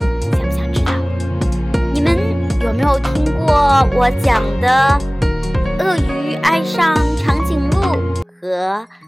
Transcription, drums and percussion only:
0.00 kick loud
0.00 closed hi-hat medium
0.22 closed hi-hat medium
0.33 kick medium
0.76 kick medium
0.76 closed hi-hat medium
0.87 clap loud
1.20 closed hi-hat medium
1.41 kick loud
1.41 closed hi-hat medium
1.52 closed hi-hat medium
1.74 kick loud
1.74 closed hi-hat medium
1.96 closed hi-hat medium
2.07 kick medium
2.50 kick loud
2.50 closed hi-hat medium
2.83 kick medium
2.94 closed hi-hat medium
3.04 clap loud
3.04 closed hi-hat soft
3.15 kick loud
3.15 closed hi-hat medium
3.26 closed hi-hat medium
3.48 kick loud
3.48 closed hi-hat medium
3.69 closed hi-hat medium
3.81 kick loud
4.24 kick medium
4.24 closed hi-hat medium
4.35 clap loud
4.68 closed hi-hat medium
4.89 kick loud
4.89 closed hi-hat medium
5.00 closed hi-hat medium
5.22 kick loud
5.22 closed hi-hat medium
5.43 closed hi-hat medium
5.54 kick medium
5.98 kick medium
5.98 closed hi-hat medium
6.96 kick loud
6.96 closed hi-hat medium
6.96 crash loud
7.17 closed hi-hat medium
7.28 kick medium
7.72 kick medium
7.72 closed hi-hat medium
7.83 clap loud
7.94 cross-stick loud
8.16 closed hi-hat medium

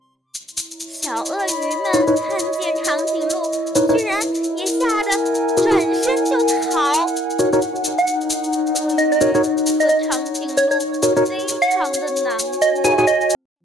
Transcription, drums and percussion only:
0.35 cabasa soft
0.48 cabasa soft
0.57 cabasa medium
0.71 cabasa soft
0.80 cabasa soft
0.94 cabasa soft
1.03 cabasa medium
1.17 cabasa soft
1.25 cabasa soft
1.39 cabasa soft
1.48 cabasa medium
1.62 cabasa soft
1.71 cabasa soft
1.85 cabasa soft
1.94 cabasa medium
2.07 cabasa soft
2.16 cabasa soft
2.30 cabasa soft
2.39 cabasa medium
2.53 cabasa soft
2.62 cabasa soft
2.76 cabasa soft
2.85 cabasa medium
2.98 cabasa soft
3.07 cabasa soft
3.21 cabasa soft
3.30 cabasa medium
3.44 cabasa soft
3.53 cabasa soft
3.67 cabasa soft
3.75 cabasa medium
3.89 cabasa soft
3.98 cabasa soft
4.12 cabasa soft
4.21 cabasa medium
4.35 cabasa soft
4.44 cabasa soft
4.57 cabasa soft
4.66 cabasa medium
4.80 cabasa soft
4.89 cabasa soft
5.03 cabasa soft
5.12 cabasa medium
5.26 cabasa soft
5.35 cabasa soft
5.48 cabasa soft
5.57 cabasa medium
5.71 cabasa soft
5.80 cabasa soft
5.94 cabasa soft
6.03 cabasa medium
6.17 cabasa soft
6.26 cabasa soft
6.39 cabasa soft
6.48 cabasa medium
6.62 cabasa soft
6.71 cabasa soft
6.85 cabasa soft
6.94 cabasa medium
7.07 cabasa soft
7.16 cabasa soft
7.30 cabasa soft
7.39 cabasa medium
7.53 cabasa soft
7.62 cabasa soft
7.76 cabasa soft
7.84 cabasa medium
7.98 cabasa soft
8.07 cabasa soft
8.21 cabasa soft
8.30 cabasa medium
8.44 cabasa soft
8.53 cabasa soft
8.67 cabasa soft
8.76 cabasa medium
8.89 cabasa soft
8.98 cabasa soft
9.12 cabasa soft
9.21 cabasa medium
9.35 cabasa soft
9.44 cabasa soft
9.57 cabasa soft
9.66 cabasa medium
9.80 cabasa soft
9.89 cabasa soft
10.03 cabasa soft
10.12 cabasa medium
10.26 cabasa soft
10.35 cabasa soft
10.48 cabasa soft
10.57 cabasa medium
10.71 cabasa soft
10.80 cabasa soft
10.94 cabasa soft
11.03 cabasa medium
11.17 cabasa soft
11.26 cabasa soft
11.39 cabasa soft
11.48 cabasa medium
11.62 cabasa soft
11.71 cabasa soft
11.85 cabasa soft
11.94 cabasa medium
12.07 cabasa soft
12.16 cabasa soft
12.30 cabasa soft
12.39 cabasa medium
12.53 cabasa soft
12.62 cabasa soft
12.75 cabasa soft
12.84 cabasa medium
12.98 cabasa soft
13.07 cabasa soft
13.21 cabasa soft
13.30 cabasa medium

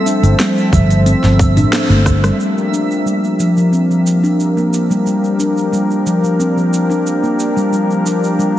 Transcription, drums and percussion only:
0.06 open hi-hat soft
0.06 shaker medium
0.23 open hi-hat soft
0.23 shaker soft
0.40 snare loud
0.40 open hi-hat medium
0.40 shaker soft
0.58 shaker soft
0.73 kick medium
0.73 mid tom medium
0.73 open hi-hat soft
0.73 shaker medium
0.90 open hi-hat soft
0.90 shaker soft
1.06 open hi-hat medium
1.06 shaker soft
1.24 snare soft
1.24 shaker soft
1.39 kick loud
1.39 open hi-hat soft
1.39 shaker medium
1.57 mid tom medium
1.57 open hi-hat medium
1.57 shaker soft
1.73 snare loud
1.73 open hi-hat soft
1.73 shaker soft
1.91 shaker soft
2.06 kick medium
2.06 cross-stick medium
2.06 open hi-hat medium
2.06 shaker medium
2.24 cross-stick medium
2.24 open hi-hat soft
2.24 shaker soft
2.40 shaker soft
2.58 shaker soft
2.74 shaker medium
2.91 shaker soft
3.07 shaker soft
3.24 shaker soft
3.40 shaker medium
3.57 shaker soft
3.73 shaker soft
3.91 shaker soft
4.07 shaker medium
4.24 shaker soft
4.40 shaker soft
4.58 shaker soft
4.74 shaker medium
4.91 shaker soft
5.07 shaker soft
5.24 shaker soft
5.40 shaker medium
5.58 shaker soft
5.73 shaker soft
5.91 shaker soft
6.07 shaker medium
6.24 shaker soft
6.40 shaker soft
6.58 shaker soft
6.74 shaker medium
6.91 shaker soft
7.07 shaker soft
7.24 shaker soft
7.40 shaker medium
7.57 shaker soft
7.73 shaker soft
7.91 shaker soft
8.06 shaker medium
8.24 shaker soft
8.40 shaker soft

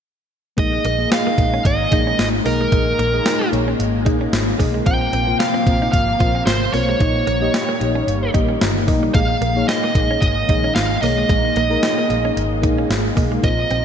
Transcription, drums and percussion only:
0.58 kick loud
0.58 closed hi-hat medium
0.85 closed hi-hat medium
1.12 snare loud
1.12 closed hi-hat medium
1.38 kick medium
1.38 closed hi-hat medium
1.65 kick medium
1.65 closed hi-hat medium
1.92 kick medium
1.92 closed hi-hat medium
2.19 snare loud
2.19 closed hi-hat medium
2.46 open hi-hat medium
2.72 kick medium
2.72 closed hi-hat medium
2.99 closed hi-hat medium
3.26 snare loud
3.26 closed hi-hat loud
3.53 closed hi-hat medium
3.80 closed hi-hat medium
4.06 kick medium
4.06 closed hi-hat medium
4.33 snare loud
4.33 closed hi-hat medium
4.60 kick medium
4.60 open hi-hat medium
4.86 kick medium
4.86 closed hi-hat medium
5.13 closed hi-hat medium
5.40 snare loud
5.40 closed hi-hat medium
5.67 kick medium
5.67 closed hi-hat medium
5.93 kick medium
5.93 closed hi-hat medium
6.20 kick medium
6.20 closed hi-hat medium
6.47 snare loud
6.47 closed hi-hat medium
6.74 open hi-hat medium
7.00 kick medium
7.00 closed hi-hat medium
7.27 closed hi-hat medium
7.54 snare loud
7.54 closed hi-hat loud
7.81 closed hi-hat medium
8.08 closed hi-hat medium
8.35 kick medium
8.35 closed hi-hat medium
8.61 snare loud
8.61 closed hi-hat medium
8.88 kick medium
8.88 open hi-hat medium
9.14 kick medium
9.14 closed hi-hat medium
9.42 closed hi-hat medium
9.69 snare loud
9.69 closed hi-hat loud
9.95 kick medium
9.95 closed hi-hat medium
10.22 kick medium
10.22 closed hi-hat medium
10.49 kick medium
10.49 closed hi-hat medium
10.76 snare loud
10.76 closed hi-hat medium
11.03 open hi-hat medium
11.29 kick medium
11.29 closed hi-hat medium
11.56 closed hi-hat medium
11.83 snare loud
11.83 closed hi-hat loud
12.10 closed hi-hat medium
12.37 closed hi-hat medium
12.63 kick medium
12.63 closed hi-hat medium
12.91 snare loud
12.91 closed hi-hat medium
13.17 kick medium
13.17 open hi-hat medium
13.44 kick medium
13.44 closed hi-hat medium
13.71 closed hi-hat medium

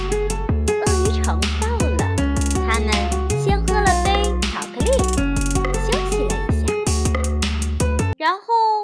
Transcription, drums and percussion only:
0.12 closed hi-hat medium
0.30 closed hi-hat medium
0.68 closed hi-hat medium
0.87 open hi-hat medium
1.05 closed hi-hat medium
1.24 closed hi-hat medium
1.42 snare loud
1.42 closed hi-hat medium
1.62 closed hi-hat medium
1.80 closed hi-hat medium
1.99 closed hi-hat medium
2.18 closed hi-hat medium
2.37 closed hi-hat soft
2.41 closed hi-hat medium
2.46 closed hi-hat medium
2.51 closed hi-hat medium
2.55 closed hi-hat medium
2.74 closed hi-hat medium
2.92 snare loud
2.92 closed hi-hat medium
3.12 closed hi-hat medium
3.30 closed hi-hat medium
3.68 closed hi-hat medium
3.87 open hi-hat medium
4.05 cross-stick medium
4.05 closed hi-hat medium
4.15 cross-stick medium
4.24 closed hi-hat medium
4.42 snare loud
4.42 closed hi-hat medium
4.62 closed hi-hat medium
4.80 closed hi-hat soft
4.86 closed hi-hat medium
4.93 closed hi-hat medium
4.99 closed hi-hat medium
5.04 closed hi-hat medium
5.08 closed hi-hat medium
5.13 closed hi-hat medium
5.18 closed hi-hat medium
5.36 closed hi-hat soft
5.41 closed hi-hat medium
5.46 closed hi-hat medium
5.51 closed hi-hat medium
5.55 closed hi-hat medium
5.65 cross-stick medium
5.74 closed hi-hat medium
5.92 snare loud
5.92 closed hi-hat medium
6.12 closed hi-hat medium
6.30 closed hi-hat medium
6.68 closed hi-hat medium
6.87 open hi-hat medium
7.05 closed hi-hat medium
7.15 cross-stick medium
7.24 closed hi-hat medium
7.42 snare loud
7.42 closed hi-hat medium
7.62 closed hi-hat medium
7.80 closed hi-hat medium
7.99 closed hi-hat medium

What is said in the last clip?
鳄鱼城到了，他们先喝了杯巧克力，休息了一下。然后